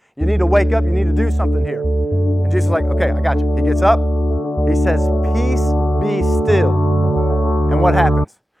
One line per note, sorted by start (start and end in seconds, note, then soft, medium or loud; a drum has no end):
0.20 1.64 D2 medium
0.20 0.87 D3 medium
0.20 8.25 D3 medium
0.20 8.25 A3 medium
0.20 8.25 F#4 medium
0.47 0.94 F#3 medium
0.62 1.97 A4 medium
0.75 1.57 A3 medium
0.89 1.15 D3 medium
1.16 1.42 D3 medium
1.30 1.84 D4 medium
1.44 2.24 D3 medium
1.57 2.11 A3 medium
1.84 2.03 D2 medium
1.84 3.47 D4 medium
1.98 2.79 A4 medium
2.11 2.73 F#2 medium
2.11 2.93 A3 medium
2.25 2.38 D3 medium
2.39 3.05 D3 medium
2.66 3.12 F#3 medium
2.79 4.37 D2 medium
2.79 4.16 A4 medium
2.93 3.75 A3 medium
3.07 3.33 D3 medium
3.34 3.60 D3 medium
3.48 4.02 D4 medium
3.62 4.42 D3 medium
3.75 4.29 A3 medium
3.75 shaker medium
4.02 5.65 D4 medium
4.16 4.97 A4 medium
4.30 5.11 A3 medium
4.30 shaker medium
4.44 4.56 D3 medium
4.57 6.01 D2 medium
4.57 5.24 D3 medium
4.84 5.30 F#3 medium
4.84 shaker medium
4.98 6.34 A4 medium
5.11 5.93 A3 medium
5.11 shaker soft
5.25 5.51 D3 medium
5.39 shaker medium
5.52 5.78 D3 medium
5.52 shaker soft
5.66 6.20 D4 medium
5.66 shaker soft
5.79 6.60 D3 medium
5.93 6.48 A3 medium
5.93 shaker medium
6.07 shaker soft
6.20 6.40 D2 medium
6.20 7.84 D4 medium
6.20 shaker soft
6.34 7.16 A4 medium
6.34 shaker soft
6.48 7.10 F#2 medium
6.48 7.29 A3 medium
6.48 shaker medium
6.61 6.74 D3 medium
6.61 shaker soft
6.66 shaker soft
6.71 shaker soft
6.75 7.42 D3 medium
6.75 shaker soft
6.80 shaker soft
6.84 shaker soft
7.02 7.48 F#3 medium
7.02 shaker medium
7.16 8.25 D2 medium
7.16 8.25 A4 medium
7.16 shaker soft
7.30 8.11 A3 medium
7.30 shaker soft
7.43 7.69 D3 medium
7.43 shaker soft
7.57 shaker medium
7.71 7.97 D3 medium
7.71 shaker soft
7.84 8.25 D4 medium
7.84 shaker soft
7.98 8.25 D3 medium
8.12 8.25 A3 medium
8.12 shaker soft
8.16 shaker soft
8.21 shaker medium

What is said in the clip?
You need to wake up, you need to do something here. And Jesus is like, Okay, I got you. He gets up, he says, Peace be still. And what happens?